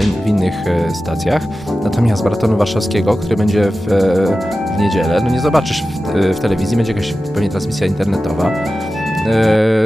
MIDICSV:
0, 0, Header, 1, 5, 480
1, 0, Start_track
1, 0, Key_signature, 1, "minor"
1, 0, Tempo, 517241
1, 110, Time_signature, 4, 2, 24, 8
1, 8867, End_track
2, 0, Start_track
2, 0, Title_t, "Flute"
2, 0, Program_c, 0, 73
2, 125, Note_on_c, 0, 76, 91
2, 365, Note_on_c, 0, 79, 91
2, 379, Note_off_c, 0, 76, 0
2, 604, Note_on_c, 0, 81, 100
2, 618, Note_off_c, 0, 79, 0
2, 983, Note_on_c, 0, 79, 86
2, 997, Note_off_c, 0, 81, 0
2, 1456, Note_off_c, 0, 79, 0
2, 3962, Note_on_c, 0, 76, 100
2, 4202, Note_on_c, 0, 79, 95
2, 4216, Note_off_c, 0, 76, 0
2, 4442, Note_on_c, 0, 81, 101
2, 4456, Note_off_c, 0, 79, 0
2, 4683, Note_on_c, 0, 79, 93
2, 4697, Note_off_c, 0, 81, 0
2, 5636, Note_off_c, 0, 79, 0
2, 7805, Note_on_c, 0, 76, 98
2, 8044, Note_on_c, 0, 79, 88
2, 8057, Note_off_c, 0, 76, 0
2, 8277, Note_off_c, 0, 79, 0
2, 8283, Note_on_c, 0, 81, 99
2, 8629, Note_off_c, 0, 81, 0
2, 8662, Note_on_c, 0, 79, 90
2, 8867, Note_off_c, 0, 79, 0
2, 8867, End_track
3, 0, Start_track
3, 0, Title_t, "Grand piano"
3, 0, Program_c, 1, 0
3, 82, Note_on_c, 1, 55, 64
3, 96, Note_on_c, 1, 59, 58
3, 111, Note_on_c, 1, 62, 57
3, 126, Note_on_c, 1, 64, 59
3, 141, Note_on_c, 1, 67, 69
3, 281, Control_c, 1, 64, 127
3, 1507, Note_off_c, 1, 55, 0
3, 1514, Note_off_c, 1, 59, 0
3, 1522, Note_off_c, 1, 62, 0
3, 1529, Note_off_c, 1, 64, 0
3, 1537, Note_off_c, 1, 67, 0
3, 1537, Note_on_c, 1, 56, 74
3, 1544, Note_on_c, 1, 59, 69
3, 1551, Note_on_c, 1, 62, 69
3, 1558, Note_on_c, 1, 65, 67
3, 1562, Control_c, 1, 64, 0
3, 1566, Note_on_c, 1, 67, 83
3, 1727, Control_c, 1, 64, 127
3, 2003, Note_on_c, 1, 54, 75
3, 2017, Note_on_c, 1, 57, 70
3, 2023, Note_off_c, 1, 56, 0
3, 2027, Note_off_c, 1, 59, 0
3, 2030, Note_off_c, 1, 62, 0
3, 2032, Note_on_c, 1, 61, 67
3, 2034, Note_off_c, 1, 65, 0
3, 2038, Note_off_c, 1, 67, 0
3, 2043, Control_c, 1, 64, 0
3, 2048, Note_on_c, 1, 64, 68
3, 2062, Note_on_c, 1, 66, 80
3, 2177, Control_c, 1, 64, 127
3, 3899, Note_off_c, 1, 54, 0
3, 3906, Note_off_c, 1, 57, 0
3, 3914, Note_off_c, 1, 61, 0
3, 3921, Note_off_c, 1, 64, 0
3, 3921, Note_on_c, 1, 55, 64
3, 3929, Note_off_c, 1, 66, 0
3, 3936, Note_on_c, 1, 59, 58
3, 3950, Note_on_c, 1, 62, 61
3, 3962, Control_c, 1, 64, 0
3, 3966, Note_on_c, 1, 64, 61
3, 3980, Note_on_c, 1, 54, 71
3, 4134, Control_c, 1, 64, 127
3, 5581, Note_off_c, 1, 55, 0
3, 5589, Note_off_c, 1, 59, 0
3, 5596, Note_off_c, 1, 62, 0
3, 5600, Note_on_c, 1, 57, 69
3, 5604, Note_off_c, 1, 64, 0
3, 5612, Note_off_c, 1, 54, 0
3, 5615, Note_on_c, 1, 60, 66
3, 5630, Note_on_c, 1, 62, 66
3, 5643, Control_c, 1, 64, 0
3, 5644, Note_on_c, 1, 64, 69
3, 5660, Note_on_c, 1, 66, 78
3, 5779, Control_c, 1, 64, 127
3, 7498, Note_off_c, 1, 57, 0
3, 7505, Note_off_c, 1, 60, 0
3, 7513, Note_off_c, 1, 62, 0
3, 7520, Note_off_c, 1, 64, 0
3, 7527, Note_off_c, 1, 66, 0
3, 7536, Note_on_c, 1, 57, 54
3, 7544, Note_on_c, 1, 60, 50
3, 7551, Note_on_c, 1, 62, 50
3, 7559, Note_on_c, 1, 64, 51
3, 7566, Note_on_c, 1, 66, 62
3, 7762, Note_on_c, 1, 55, 62
3, 7777, Note_on_c, 1, 59, 58
3, 7778, Note_off_c, 1, 62, 0
3, 7783, Note_off_c, 1, 57, 0
3, 7787, Note_off_c, 1, 60, 0
3, 7792, Note_on_c, 1, 62, 59
3, 7793, Note_off_c, 1, 64, 0
3, 7798, Note_off_c, 1, 66, 0
3, 7801, Control_c, 1, 64, 0
3, 7806, Note_on_c, 1, 64, 58
3, 7821, Note_on_c, 1, 54, 69
3, 7992, Control_c, 1, 64, 127
3, 8867, Note_off_c, 1, 54, 0
3, 8867, Note_off_c, 1, 55, 0
3, 8867, Note_off_c, 1, 59, 0
3, 8867, Note_off_c, 1, 62, 0
3, 8867, Note_off_c, 1, 64, 0
3, 8867, End_track
4, 0, Start_track
4, 0, Title_t, "String machine"
4, 0, Program_c, 2, 50
4, 110, Note_on_c, 2, 40, 83
4, 110, Note_on_c, 2, 50, 75
4, 110, Note_on_c, 2, 55, 75
4, 110, Note_on_c, 2, 67, 94
4, 1535, Note_off_c, 2, 67, 0
4, 1536, Note_off_c, 2, 40, 0
4, 1536, Note_off_c, 2, 55, 0
4, 1549, Note_on_c, 2, 41, 72
4, 1549, Note_on_c, 2, 56, 81
4, 1549, Note_on_c, 2, 59, 68
4, 2011, Note_off_c, 2, 50, 0
4, 2025, Note_off_c, 2, 41, 0
4, 2025, Note_off_c, 2, 56, 0
4, 2025, Note_off_c, 2, 59, 0
4, 2029, Note_on_c, 2, 42, 86
4, 2029, Note_on_c, 2, 57, 75
4, 2030, Note_on_c, 2, 52, 80
4, 2030, Note_on_c, 2, 64, 92
4, 3930, Note_off_c, 2, 42, 0
4, 3930, Note_off_c, 2, 57, 0
4, 3931, Note_off_c, 2, 52, 0
4, 3948, Note_on_c, 2, 40, 83
4, 3948, Note_on_c, 2, 50, 77
4, 3949, Note_on_c, 2, 52, 79
4, 5594, Note_off_c, 2, 64, 0
4, 5612, Note_off_c, 2, 40, 0
4, 5613, Note_off_c, 2, 52, 0
4, 5629, Note_on_c, 2, 38, 77
4, 5629, Note_on_c, 2, 60, 73
4, 5630, Note_on_c, 2, 69, 84
4, 7768, Note_off_c, 2, 38, 0
4, 7768, Note_off_c, 2, 60, 0
4, 7789, Note_on_c, 2, 40, 82
4, 7790, Note_on_c, 2, 52, 78
4, 8867, Note_off_c, 2, 40, 0
4, 8867, Note_off_c, 2, 50, 0
4, 8867, Note_off_c, 2, 52, 0
4, 8867, Note_off_c, 2, 69, 0
4, 8867, End_track
5, 0, Start_track
5, 0, Title_t, "Drums"
5, 9, Note_on_c, 9, 82, 54
5, 11, Note_on_c, 9, 38, 70
5, 102, Note_off_c, 9, 82, 0
5, 104, Note_off_c, 9, 38, 0
5, 108, Note_on_c, 9, 82, 68
5, 201, Note_off_c, 9, 82, 0
5, 249, Note_on_c, 9, 82, 54
5, 341, Note_off_c, 9, 82, 0
5, 349, Note_on_c, 9, 82, 84
5, 350, Note_on_c, 9, 63, 71
5, 442, Note_off_c, 9, 82, 0
5, 443, Note_off_c, 9, 63, 0
5, 488, Note_on_c, 9, 82, 52
5, 581, Note_off_c, 9, 82, 0
5, 588, Note_on_c, 9, 82, 67
5, 681, Note_off_c, 9, 82, 0
5, 729, Note_on_c, 9, 82, 49
5, 730, Note_on_c, 9, 63, 67
5, 821, Note_off_c, 9, 82, 0
5, 822, Note_off_c, 9, 63, 0
5, 830, Note_on_c, 9, 82, 78
5, 831, Note_on_c, 9, 64, 61
5, 922, Note_off_c, 9, 82, 0
5, 924, Note_off_c, 9, 64, 0
5, 968, Note_on_c, 9, 82, 51
5, 1061, Note_off_c, 9, 82, 0
5, 1070, Note_on_c, 9, 64, 72
5, 1070, Note_on_c, 9, 82, 79
5, 1163, Note_off_c, 9, 64, 0
5, 1163, Note_off_c, 9, 82, 0
5, 1210, Note_on_c, 9, 82, 47
5, 1303, Note_off_c, 9, 82, 0
5, 1308, Note_on_c, 9, 82, 84
5, 1310, Note_on_c, 9, 63, 69
5, 1401, Note_off_c, 9, 82, 0
5, 1403, Note_off_c, 9, 63, 0
5, 1448, Note_on_c, 9, 82, 50
5, 1541, Note_off_c, 9, 82, 0
5, 1550, Note_on_c, 9, 63, 58
5, 1551, Note_on_c, 9, 82, 71
5, 1643, Note_off_c, 9, 63, 0
5, 1644, Note_off_c, 9, 82, 0
5, 1688, Note_on_c, 9, 63, 67
5, 1688, Note_on_c, 9, 82, 54
5, 1781, Note_off_c, 9, 63, 0
5, 1781, Note_off_c, 9, 82, 0
5, 1787, Note_on_c, 9, 63, 72
5, 1790, Note_on_c, 9, 82, 80
5, 1880, Note_off_c, 9, 63, 0
5, 1883, Note_off_c, 9, 82, 0
5, 1930, Note_on_c, 9, 82, 49
5, 2022, Note_off_c, 9, 82, 0
5, 2030, Note_on_c, 9, 82, 65
5, 2123, Note_off_c, 9, 82, 0
5, 2169, Note_on_c, 9, 82, 56
5, 2262, Note_off_c, 9, 82, 0
5, 2269, Note_on_c, 9, 63, 70
5, 2270, Note_on_c, 9, 82, 84
5, 2362, Note_off_c, 9, 63, 0
5, 2362, Note_off_c, 9, 82, 0
5, 2408, Note_on_c, 9, 82, 51
5, 2501, Note_off_c, 9, 82, 0
5, 2508, Note_on_c, 9, 82, 67
5, 2601, Note_off_c, 9, 82, 0
5, 2649, Note_on_c, 9, 82, 52
5, 2650, Note_on_c, 9, 63, 66
5, 2741, Note_off_c, 9, 82, 0
5, 2743, Note_off_c, 9, 63, 0
5, 2750, Note_on_c, 9, 82, 79
5, 2751, Note_on_c, 9, 64, 64
5, 2843, Note_off_c, 9, 82, 0
5, 2844, Note_off_c, 9, 64, 0
5, 2888, Note_on_c, 9, 82, 52
5, 2981, Note_off_c, 9, 82, 0
5, 2989, Note_on_c, 9, 64, 70
5, 2989, Note_on_c, 9, 82, 80
5, 3082, Note_off_c, 9, 64, 0
5, 3082, Note_off_c, 9, 82, 0
5, 3129, Note_on_c, 9, 82, 48
5, 3222, Note_off_c, 9, 82, 0
5, 3228, Note_on_c, 9, 82, 88
5, 3230, Note_on_c, 9, 63, 64
5, 3321, Note_off_c, 9, 82, 0
5, 3322, Note_off_c, 9, 63, 0
5, 3368, Note_on_c, 9, 82, 49
5, 3461, Note_off_c, 9, 82, 0
5, 3470, Note_on_c, 9, 63, 55
5, 3470, Note_on_c, 9, 82, 70
5, 3563, Note_off_c, 9, 63, 0
5, 3563, Note_off_c, 9, 82, 0
5, 3608, Note_on_c, 9, 82, 55
5, 3609, Note_on_c, 9, 63, 67
5, 3700, Note_off_c, 9, 82, 0
5, 3702, Note_off_c, 9, 63, 0
5, 3709, Note_on_c, 9, 63, 72
5, 3710, Note_on_c, 9, 82, 77
5, 3801, Note_off_c, 9, 63, 0
5, 3803, Note_off_c, 9, 82, 0
5, 3849, Note_on_c, 9, 82, 50
5, 3941, Note_off_c, 9, 82, 0
5, 3949, Note_on_c, 9, 82, 69
5, 4042, Note_off_c, 9, 82, 0
5, 4088, Note_on_c, 9, 82, 56
5, 4181, Note_off_c, 9, 82, 0
5, 4189, Note_on_c, 9, 63, 72
5, 4189, Note_on_c, 9, 82, 87
5, 4281, Note_off_c, 9, 82, 0
5, 4282, Note_off_c, 9, 63, 0
5, 4328, Note_on_c, 9, 82, 52
5, 4421, Note_off_c, 9, 82, 0
5, 4429, Note_on_c, 9, 82, 64
5, 4522, Note_off_c, 9, 82, 0
5, 4568, Note_on_c, 9, 63, 66
5, 4569, Note_on_c, 9, 82, 49
5, 4661, Note_off_c, 9, 63, 0
5, 4662, Note_off_c, 9, 82, 0
5, 4670, Note_on_c, 9, 64, 66
5, 4671, Note_on_c, 9, 82, 77
5, 4763, Note_off_c, 9, 64, 0
5, 4763, Note_off_c, 9, 82, 0
5, 4809, Note_on_c, 9, 82, 49
5, 4901, Note_off_c, 9, 82, 0
5, 4909, Note_on_c, 9, 64, 70
5, 4909, Note_on_c, 9, 82, 78
5, 5002, Note_off_c, 9, 64, 0
5, 5002, Note_off_c, 9, 82, 0
5, 5050, Note_on_c, 9, 82, 49
5, 5143, Note_off_c, 9, 82, 0
5, 5148, Note_on_c, 9, 82, 85
5, 5149, Note_on_c, 9, 63, 68
5, 5241, Note_off_c, 9, 63, 0
5, 5241, Note_off_c, 9, 82, 0
5, 5288, Note_on_c, 9, 82, 50
5, 5381, Note_off_c, 9, 82, 0
5, 5389, Note_on_c, 9, 82, 72
5, 5390, Note_on_c, 9, 63, 55
5, 5482, Note_off_c, 9, 82, 0
5, 5483, Note_off_c, 9, 63, 0
5, 5527, Note_on_c, 9, 82, 56
5, 5528, Note_on_c, 9, 63, 66
5, 5620, Note_off_c, 9, 82, 0
5, 5621, Note_off_c, 9, 63, 0
5, 5627, Note_on_c, 9, 63, 72
5, 5629, Note_on_c, 9, 82, 81
5, 5720, Note_off_c, 9, 63, 0
5, 5721, Note_off_c, 9, 82, 0
5, 5769, Note_on_c, 9, 82, 50
5, 5862, Note_off_c, 9, 82, 0
5, 5869, Note_on_c, 9, 82, 68
5, 5962, Note_off_c, 9, 82, 0
5, 6009, Note_on_c, 9, 82, 52
5, 6102, Note_off_c, 9, 82, 0
5, 6108, Note_on_c, 9, 63, 70
5, 6109, Note_on_c, 9, 82, 87
5, 6201, Note_off_c, 9, 63, 0
5, 6202, Note_off_c, 9, 82, 0
5, 6249, Note_on_c, 9, 82, 52
5, 6342, Note_off_c, 9, 82, 0
5, 6350, Note_on_c, 9, 82, 65
5, 6443, Note_off_c, 9, 82, 0
5, 6489, Note_on_c, 9, 63, 65
5, 6490, Note_on_c, 9, 82, 49
5, 6582, Note_off_c, 9, 63, 0
5, 6583, Note_off_c, 9, 82, 0
5, 6591, Note_on_c, 9, 64, 64
5, 6592, Note_on_c, 9, 82, 81
5, 6684, Note_off_c, 9, 64, 0
5, 6685, Note_off_c, 9, 82, 0
5, 6731, Note_on_c, 9, 82, 49
5, 6823, Note_off_c, 9, 82, 0
5, 6829, Note_on_c, 9, 64, 69
5, 6831, Note_on_c, 9, 82, 81
5, 6922, Note_off_c, 9, 64, 0
5, 6924, Note_off_c, 9, 82, 0
5, 6969, Note_on_c, 9, 63, 48
5, 6972, Note_on_c, 9, 82, 46
5, 7062, Note_off_c, 9, 63, 0
5, 7064, Note_off_c, 9, 82, 0
5, 7069, Note_on_c, 9, 63, 66
5, 7070, Note_on_c, 9, 82, 88
5, 7162, Note_off_c, 9, 63, 0
5, 7163, Note_off_c, 9, 82, 0
5, 7210, Note_on_c, 9, 82, 48
5, 7303, Note_off_c, 9, 82, 0
5, 7311, Note_on_c, 9, 63, 58
5, 7311, Note_on_c, 9, 82, 70
5, 7404, Note_off_c, 9, 63, 0
5, 7404, Note_off_c, 9, 82, 0
5, 7449, Note_on_c, 9, 63, 67
5, 7449, Note_on_c, 9, 82, 53
5, 7542, Note_off_c, 9, 63, 0
5, 7542, Note_off_c, 9, 82, 0
5, 7549, Note_on_c, 9, 63, 74
5, 7551, Note_on_c, 9, 82, 76
5, 7641, Note_off_c, 9, 63, 0
5, 7643, Note_off_c, 9, 82, 0
5, 7690, Note_on_c, 9, 82, 49
5, 7783, Note_off_c, 9, 82, 0
5, 7790, Note_on_c, 9, 82, 68
5, 7883, Note_off_c, 9, 82, 0
5, 7930, Note_on_c, 9, 82, 54
5, 8023, Note_off_c, 9, 82, 0
5, 8030, Note_on_c, 9, 82, 87
5, 8031, Note_on_c, 9, 63, 68
5, 8123, Note_off_c, 9, 82, 0
5, 8124, Note_off_c, 9, 63, 0
5, 8169, Note_on_c, 9, 82, 53
5, 8262, Note_off_c, 9, 82, 0
5, 8270, Note_on_c, 9, 82, 63
5, 8362, Note_off_c, 9, 82, 0
5, 8410, Note_on_c, 9, 63, 69
5, 8410, Note_on_c, 9, 82, 49
5, 8502, Note_off_c, 9, 82, 0
5, 8503, Note_off_c, 9, 63, 0
5, 8511, Note_on_c, 9, 82, 80
5, 8512, Note_on_c, 9, 64, 63
5, 8604, Note_off_c, 9, 82, 0
5, 8605, Note_off_c, 9, 64, 0
5, 8649, Note_on_c, 9, 82, 49
5, 8742, Note_off_c, 9, 82, 0
5, 8750, Note_on_c, 9, 64, 69
5, 8750, Note_on_c, 9, 82, 80
5, 8843, Note_off_c, 9, 64, 0
5, 8843, Note_off_c, 9, 82, 0
5, 8867, End_track
0, 0, End_of_file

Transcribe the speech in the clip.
w innych e, stacjach. Natomiast maratonu warszawskiego, który będzie w, e, w niedzielę, no nie zobaczysz w, w telewizji, będzie jakaś pewnie transmisja internetowa. Yy,